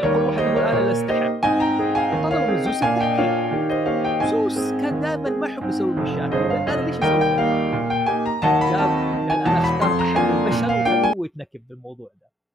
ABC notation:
X:1
M:2/4
L:1/16
Q:1/4=86
K:Ab
V:1 name="Upright piano"
[Bd]2 [ce] [Bd] [Bd]2 [ce] z | [ea] [gb]2 [fa]2 [df]2 [eg] | [fa] [eg] [df]3 [ce] [df] [eg] | [ea]8- |
[ea]4 [Ace] f e2 | [K:Eb] [Beg] g f3 g a b | [e_g=a] _c' a3 _a =a c' | c' b a3 f g a |]
V:2 name="Upright piano"
[E,,G,]2 [B,EG]2 B,,2 [B,EG]2 | [A,,C]2 [CEA]2 E,,2 [CEA]2 | [B,,=D]2 [B,DF]2 [E,G]2 [B,_DG]2 | [A,,C]2 [A,CA]2 E,,2 [A,CA]2 |
[A,,C]2 [F,,,F,,]2 [G,,,G,,]2 [F,,,F,,]2 | [K:Eb] [E,,G,]2 [B,EG]2 B,,2 [B,EG]2 | [E,,_G,]2 [CE_G]2 E,2 [_F,,,_F,,]2 | F,,2 [B,DF]2 B,,2 [B,DF]2 |]